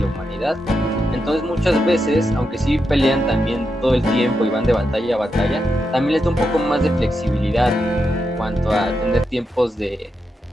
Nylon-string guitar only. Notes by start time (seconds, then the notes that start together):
Already playing: F3 A3 C4 E4 A4
0.67 G3 A3 C#4 E4
0.72 A4
1.70 G3 A3 C#4
1.74 E4 A4
3.00 G3 A3 C#4
3.04 E4 A4
4.03 G3 A3 C#4 E4
4.09 A4
5.33 F3 A3 C4
5.37 E4 A4
6.37 F3 A3 C4 E4
6.42 A4
7.66 F3 A3 C4
7.70 E4 A4
8.70 F3 A3 C4 E4
8.76 A4